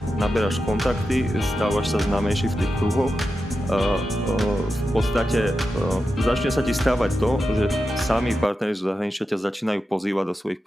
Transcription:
Already playing: F1 D#3 F3 G#3 A#3 D#4 G4 G#4 A#4 G5
0.07 high conga, cabasa
0.18 F3 D#4 G4 G#4, kick, cabasa
0.23 A#4
0.36 clap, cabasa
0.50 high conga, cabasa
0.67 F1, cabasa
0.81 kick, clap, cabasa
0.97 mid tom, cabasa
1.10 F1, high conga, cabasa
1.26 mid tom, low conga, cabasa
1.38 F1 F3 C4 D#4 G4 G#4, kick
1.42 A#4, cabasa
1.57 high conga, low conga, cabasa
1.70 F1, cabasa
1.87 D#2, cabasa
1.99 kick, clap, high conga, cabasa
2.17 cabasa
2.30 F1, mid tom, cabasa
2.45 high conga, cabasa
2.58 F3 D#4 G4 G#4, kick, cabasa
2.63 A#4
2.76 mid tom, cabasa
2.90 high conga, cabasa
3.07 F1, cabasa
3.20 kick, clap, cabasa
3.37 cabasa
3.50 F1, high conga, cabasa
3.65 low conga, cabasa
3.78 A#1 D3 A#3 F4 G#4, kick, cabasa
3.83 D5
3.96 high conga, low conga, cabasa
4.10 A#1, cabasa
4.26 G#1, cabasa
4.40 kick, clap, high conga, cabasa
4.57 cabasa
4.69 A#1, cabasa
4.86 high conga, cabasa
4.98 A#3 F4 G#4, kick, cabasa
5.03 D5
5.17 clap, cabasa
5.30 high conga, cabasa
5.46 A#1, cabasa
5.60 kick, clap, cabasa
5.76 mid tom, cabasa
5.90 C2 C3 D#4, high conga, cabasa
6.06 mid tom, low conga, cabasa
6.17 C2 C4 G4 A#4, kick, cabasa
6.23 D#5
6.37 high conga, low conga, cabasa
6.50 C2, cabasa
6.66 A#1, cabasa
6.80 kick, clap, high conga, cabasa
6.97 cabasa
7.10 C2, mid tom, cabasa
7.27 high conga, cabasa
7.39 C4 G4 A#4 D#5, kick, cabasa
7.56 mid tom, cabasa
7.69 C2 C4 G4 A#4 D#5, high conga, cabasa
7.84 C4 G4 A#4, cabasa
7.90 G5
8.00 kick, clap, cabasa
8.17 cabasa
8.29 D#2, high conga, cabasa

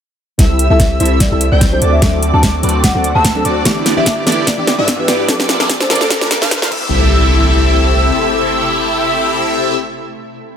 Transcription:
0.38 C2 C3 G3 A3 C4 E4 G4 A4 E5 E6, kick, snare, closed hi-hat, riser
0.59 closed hi-hat
0.69 C2 G3 C4 E4 G4 A4 E5 E6
0.80 kick, snare, closed hi-hat
0.99 C2 G3 C4 E4 G4 A4 C5 E5 E6, closed hi-hat
1.05 closed hi-hat
1.20 D5, kick, snare, closed hi-hat
1.30 C2 G3 C4 E4 G4 A4 E5 E6
1.41 closed hi-hat
1.52 C2 C4 E4 G4 A4 D5 G5 G6
1.61 kick, snare, closed hi-hat
1.71 F#3 C4 D4 A4 C5
1.82 D2 D3 C4 D4 F#4 A4 D5 D6, closed hi-hat
1.93 E5
2.01 D2 F#3 C4 D4 A4 D5 D6, kick, snare, closed hi-hat
2.23 closed hi-hat
2.32 D2 F#3 C4 D4 F#4 A4 D5 A5 D6
2.43 kick, snare, closed hi-hat
2.62 D2 F#3 C4 D4 F#4 A4 B4 D5 D6, closed hi-hat
2.69 closed hi-hat
2.84 F#5, kick, snare, closed hi-hat
2.94 D2 F#3 C4 D4 F#4 A4 D5 F#5 D6
3.04 closed hi-hat
3.15 D2 C4 D4 F#4 A4 E5 A5 E6
3.25 kick, snare, closed hi-hat
3.34 F#3 C4 D4 A4
3.45 D2 C4 D4 F#4 A4 D5 D6, closed hi-hat
3.65 G1 E3 G3 B3 D4 E4 G4 B4 D5 D6, kick, snare, closed hi-hat
3.86 snare, closed hi-hat
3.96 G1 E3 B3 D4 E4 G4 D5 E5 D6
4.06 kick, snare, closed hi-hat
4.25 G1 E3 B3 D4 E4 G4 A4 D5 D6, snare, closed hi-hat
4.32 closed hi-hat
4.47 D5, kick, snare, closed hi-hat
4.57 G1 E3 B3 D4 E4 G4 D5 D6
4.67 snare, closed hi-hat
4.78 G2 B3 D4 E4 G4 D5 E5 E6
4.88 kick, snare, closed hi-hat
4.98 E3 B3 D4 G4 B4
5.08 G2 B3 D4 E4 G4 D5 D6, snare, closed hi-hat
5.28 A#1 F3 A3 A#3 D4 A4 D5 D6, kick, snare, closed hi-hat
5.40 snare
5.49 snare, closed hi-hat
5.59 A#1 F3 A#3 D4 F4 A4 D5 D6, snare
5.69 kick, snare, closed hi-hat
5.80 C5, snare
5.89 A#1 F3 A#3 D4 F4 A4 A#4 D5 D6, snare, closed hi-hat
5.95 closed hi-hat
6.01 A4, snare
6.10 kick, snare, closed hi-hat
6.20 A#1 F3 A#3 D4 F4 A4 D5 D6, snare
6.30 F3 A#3 D4 A4, snare, closed hi-hat
6.42 A#1 A#3 D4 F4 A4 F5 F6, snare
6.51 kick, snare, closed hi-hat
6.61 F3 A#3 D4 A#4, snare
6.68 C2 C3 G3 A3 C4 E4 G4 A4 E5 E6, kick, crash, impact
6.72 E4 A4

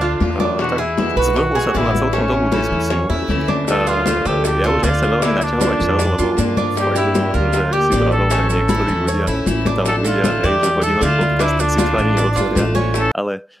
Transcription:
Already playing: D2 D4
0.01 A3 D4 F4, high conga
0.20 E2 D3 A3 D4 F4, high bongo, low bongo, high conga
0.40 A3 D4 F4, high bongo, high conga
0.59 B2 D3 G#3 B3 E4 F#4, high bongo, high conga
0.78 G#3 B3 E4 G#4, high bongo, high conga
0.97 B2 D3 G#3 B3 E4, high bongo, high conga
1.16 B1 F#4 B4, high bongo, high conga
1.36 muted steel-string acoustic guitar stroke, high bongo, high conga
1.55 G#3 B3 E4 G#4, high conga
1.74 A1 B2 D3 G#3 B3 E4 D5, high bongo, low bongo, high conga
1.93 G#3 B3 E4, high bongo, high conga
2.13 E3 A3 C#4 E4, high bongo
2.32 A3 C#4 E4, high bongo, high conga
2.51 E3 A3 C#4 E4, high bongo, high conga
2.70 E2, high bongo, high conga
2.90 C#5, muted steel-string acoustic guitar stroke, high bongo, high conga
3.09 E2 A3 C#4 E4, high bongo, high conga
3.22 high bongo
3.28 D2 E3 A3 C#4 E4, high conga
3.35 low bongo
3.48 A3 C#4 D4 E4, low bongo, high conga
3.67 D3 A3 D4 F4 A4, high bongo, high conga, maracas
3.86 A3 D4 F4, high bongo, high conga, maracas
4.06 D3 A3 D4 F4, high bongo, high conga, maracas
4.25 D2 G4 A4, high bongo, high conga, maracas
4.44 G4, muted steel-string acoustic guitar stroke, high bongo, high conga, maracas
4.64 A3 D4 F4 A4, high conga
4.83 D2 D3 A3 D4 F4 D5, high bongo, low bongo, high conga, maracas
5.03 A3 D4 F4, high bongo, maracas
5.22 D3 A#3 D4 E4 F4, high bongo, high conga, maracas
5.41 A#3 D4 F4, high bongo, high conga, maracas
5.60 D3 A#3 D4 F4, high bongo, high conga, maracas
5.80 F2, high bongo, high conga, maracas
5.99 D5, muted steel-string acoustic guitar stroke, high bongo, high conga, maracas
6.18 F2 A#3 D4 F4, high conga, maracas
6.37 G2 D3 A#3 D4 F4, high bongo, low bongo, high conga, maracas
6.56 A#3 D4 F4, high bongo, high conga, maracas
6.75 D3 G3 A#3 D4 G4, high bongo, high conga, maracas
6.95 A#3 D4 E4 G4, high bongo, high conga, maracas
7.14 D3 G3 A#3 D4 G4, high bongo, high conga, maracas
7.34 D2 F4 A#4, high bongo, high conga, maracas
7.53 muted steel-string acoustic guitar stroke, high bongo, high conga, maracas
7.72 A#3 D4 G4, high conga
7.92 A1 D3 G3 A#3 D4 G4 D5, high bongo, low bongo, high conga, maracas
8.11 A#3 D4 G4 A4, high bongo, maracas
8.30 E3 A3 C#4 E4, high bongo, high conga, maracas
8.49 A3 C#4 E4 A4, high bongo, high conga, maracas
8.69 E3 A3 C#4 E4, high bongo, high conga, maracas
8.88 E2, high bongo, high conga, maracas
9.08 C#5, muted steel-string acoustic guitar stroke, high conga, maracas
9.27 A#1 A3 C#4 E4, high conga, maracas
9.46 A1 E3 A3 C#4 E4, low bongo, high conga, maracas
9.66 A3 C#4 D4 E4, low bongo, high conga, maracas
9.85 D3 A3 D4 E4 A4, high bongo, high conga, maracas
10.04 A3 D4 E4 F4 A4, high bongo, high conga, maracas
10.24 D3 A3 D4 E4, high bongo, high conga, maracas
10.43 E2 G4 D5, high bongo, high conga, maracas
10.63 muted steel-string acoustic guitar stroke, high bongo, high conga, maracas
10.81 A3 D4 E4 A4, high conga, maracas
11.01 D2 D3 A3 D4 E4 F4 D5, high bongo, low bongo, high conga, maracas
11.20 A3 D4 E4, high bongo, high conga, maracas
11.39 D3 A3 D4 E4 F4, high bongo, high conga, maracas
11.59 A3 D4 F4, high bongo, high conga, maracas
11.77 D3 A3 D4 F4, high bongo, high conga, maracas
11.98 A1, high bongo, high conga, maracas
12.17 D5, muted steel-string acoustic guitar stroke, high bongo, high conga, maracas
12.36 G1 A3 D4 F4, high conga, maracas
12.55 A1 D3 A3 D4 F4, high bongo, low bongo, high conga, maracas
12.74 A3 C#4 D4 F4, high bongo, high conga, maracas
12.94 E3 A3 C#4 E4 A4, high bongo, high conga, maracas

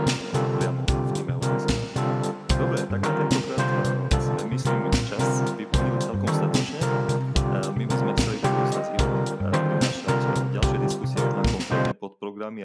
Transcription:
Already playing: D3 G3 C4 F4 A#4
0.06 C3, snare, closed hi-hat
0.33 C3 D3 G3 C4 F4 A4, closed hi-hat
0.61 C3, closed hi-hat
0.88 C3 D3 G3 C4 F4 G4, kick, closed hi-hat
1.15 muted fingered electric bass stroke, closed hi-hat
1.29 C3
1.41 C3 D3 G3 C4 F4 A#4, closed hi-hat
1.68 A#2, kick, snare, closed hi-hat
1.82 muted fingered electric bass stroke
1.96 C3 D3 G3 C4 F4 A4, closed hi-hat
2.23 closed hi-hat
2.49 C3 D3 G3 C4 F4 C5, kick, closed hi-hat
2.77 closed hi-hat
2.90 G2
3.03 D3 D#3 G3 C4 F4 A#4, closed hi-hat
3.30 C3, snare, closed hi-hat
3.44 muted fingered electric bass stroke
3.57 C3 D3 G3 C4 F4 C5, closed hi-hat
3.84 C3, closed hi-hat
4.11 C3 D3 G3 C4 F4 A4, kick, closed hi-hat
4.38 muted fingered electric bass stroke, closed hi-hat
4.52 C3
4.65 C3 D3 G3 C4 F4 A#4, closed hi-hat
4.92 A#2, kick, snare, closed hi-hat
5.05 muted fingered electric bass stroke
5.18 C3 D3 G3 C4 F4 A#4, closed hi-hat
5.47 closed hi-hat
5.72 C3 D3 G3 C4 F4 C5, kick, closed hi-hat
6.01 closed hi-hat
6.14 G2
6.26 D3 D#3 G3 C4 F4 A4, closed hi-hat
6.54 C3, snare, closed hi-hat
6.68 muted fingered electric bass stroke
6.81 C3 D3 G3 C4 F4 A#4, closed hi-hat
7.08 C3, closed hi-hat
7.35 C3 D3 G3 C4 F4 G4, kick, closed hi-hat
7.63 muted fingered electric bass stroke, closed hi-hat
7.76 C3
7.89 C3 D3 G3 C4 F4 A#4, closed hi-hat
8.18 A#2, kick, snare, closed hi-hat
8.31 muted fingered electric bass stroke
8.43 C3 D3 G3 C4 F4 G4 G5, closed hi-hat
8.72 D#5, closed hi-hat
8.98 C3 D3 G3 C4 F4 A#4, kick, closed hi-hat
9.26 closed hi-hat
9.40 G2
9.52 D3 D#3 G3 C4 F4 C5, closed hi-hat
9.81 C3, snare, closed hi-hat
9.95 muted fingered electric bass stroke
10.07 C3 D3 G3 C4 F4 A#4, closed hi-hat
10.36 C3, closed hi-hat
10.61 C3 D3 G3 C4 F4 G4, kick, closed hi-hat
10.90 muted fingered electric bass stroke, closed hi-hat
11.04 C3
11.16 C3 D3 G3 C4 F4 A#4, closed hi-hat
11.44 A#2, kick, snare
11.58 muted fingered electric bass stroke, snare
11.70 C3 D3 G3 C4 F4 C5 D#5
11.85 mid tom

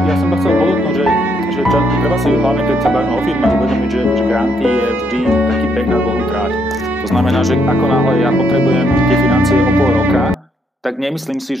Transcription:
Already playing: F#2 C#4 F#5
0.47 A3 D4 E4 C#5
0.78 E4
1.06 F#4 A5
1.39 E4
1.65 B1 D4 B5
1.97 F#4
2.24 A3 D4 E4 D5
2.58 D4
2.85 E4 F#5
3.17 D4
3.44 C#2 C#4 E5
3.75 E4
4.04 G#3 E4 C#5
4.65 G#4 B4
5.25 D2 F#4 C#5
5.87 F#3 A3 F#4
6.20 G#4
6.50 A4
6.81 F#4
7.10 F#2 A3
7.32 E4
7.52 C#3
7.71 E4
7.91 C#3
8.11 E4
8.32 F#3 E4
8.51 C#3
8.71 F#3
8.90 B1 D4
9.10 D4
9.30 F#2
9.51 D4
9.70 F#2
9.89 D4
10.09 F#3 A3
10.28 F#2

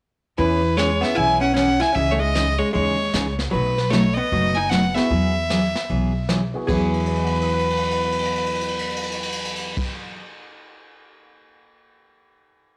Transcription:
0.38 E2 E3 B3 C#4 G#4 B4, brush sweep, kick
0.77 E3 G#3 B3 C#4 G#4 C#5, snare, hi-hat pedal
1.01 B3 C#4 E4 G#4 E5, snare
1.15 B1 E3 B3 C#4 E4 G#4 G#5, brush sweep, kick
1.41 C#4 F#5
1.54 E3 B3 C#4 G#4 F#5, snare, hi-hat pedal
1.80 E4 G#5, snare
1.93 C#2 C#3 C#4 D#4 E4 G#4 E5, brush sweep, kick
1.97 E3 D#4 G#4
2.12 A3 C#5
2.19 G#3 D#5
2.35 C#3 E3 D#4 G#4, snare, hi-hat pedal
2.58 G#3 C#5
2.72 D#2 C#3 E3 G#3 D#4 G#4 C#5, brush sweep, kick
3.13 C#2 C#3 E3 D#4 G#4, snare, hi-hat pedal
3.39 snare
3.51 B1 B2 F#3 A3 D#4 F#4 B4, brush sweep, kick
3.78 snare
3.90 B2 F#3 A3 D#4 F#4 C#5, snare, hi-hat pedal
4.14 B3 D#5
4.32 F#1 B2 F#3 A3 D#4 F#4, brush sweep, kick
4.55 D#4 G#5
4.70 B2 F#3 A3 B3 D#4 F#4 F#5, snare, hi-hat pedal
4.95 B3 E4 F#4 G#4 E5, snare
5.10 E2 E3 F#3 B3 E4 G#4, brush sweep, kick
5.50 E3 F#3 B3 E4 G#4, snare, hi-hat pedal
5.76 snare
5.89 B1 E3 F#3 B3 E4 G#4, brush sweep, kick
6.29 E3 F#3 B3 E4 G#4, snare, hi-hat pedal
6.54 B3 E4 F#4 G#4
6.67 E2 E3 F#3 B3 E4 F#4 G#4 B4, kick, crash
6.94 crash
7.00 ride
7.06 B4, crash
7.15 D#5, ride
7.24 F#5, crash
7.33 B5, ride
7.41 D#6, crash
7.48 ride
7.53 F#6
7.59 crash
7.65 B6
7.70 ride
7.77 crash
7.83 ride
7.91 crash
8.02 ride
8.12 crash
8.19 ride
8.25 crash
8.36 ride
8.46 crash
8.55 ride
8.61 crash
8.68 ride
8.79 crash
8.90 ride
8.96 crash
9.03 ride
9.12 crash
9.23 ride
9.32 crash
9.39 ride
9.45 crash
9.56 ride
9.77 kick, crash

